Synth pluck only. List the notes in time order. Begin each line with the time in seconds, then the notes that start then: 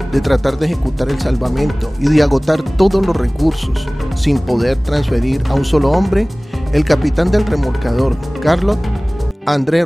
0.00 F3
0.13 G#3
0.24 F3
0.73 C4
0.85 D3
1.09 C4
1.21 F3
1.45 F3
1.58 G#3
1.69 F3
2.18 C4
2.30 D3
2.55 C4
2.66 F3
2.91 F3
3.03 G#3
3.14 F3
3.63 C4
3.76 D3
4.00 C4
4.12 F3
4.36 F3
4.49 G#3
4.60 F3
5.08 C4
5.21 D3
5.46 C4
5.57 F3
5.81 F3
5.94 G#3
6.05 F3
6.54 C4
6.66 D3
6.90 C4
7.02 F3
7.26 F3
7.39 G#3
7.50 F3
7.99 C4
8.11 D3
8.35 C4
8.47 F3
8.71 F3
8.84 G#3
8.95 F3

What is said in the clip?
de tratar de ejecutar el salvamento y de agotar todos los recursos sin poder transferir a un solo hombre, el capitán del remolcador, Carlot, André